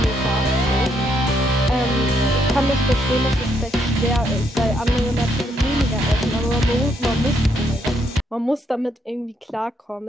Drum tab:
HH |o---o---o---o---|o---o---o---o---|o-o---o-o-o---o-|o-o-o-o-o-o-o-o-|
SD |--------o-------|--------o-------|----o-------o---|----o-------o---|
BD |o---------------|o-----------o---|o-------o------o|o-----o-o--o----|

HH |o-o-o-o-o-o-o-o-|
SD |----o-------o---|
BD |o-------o------o|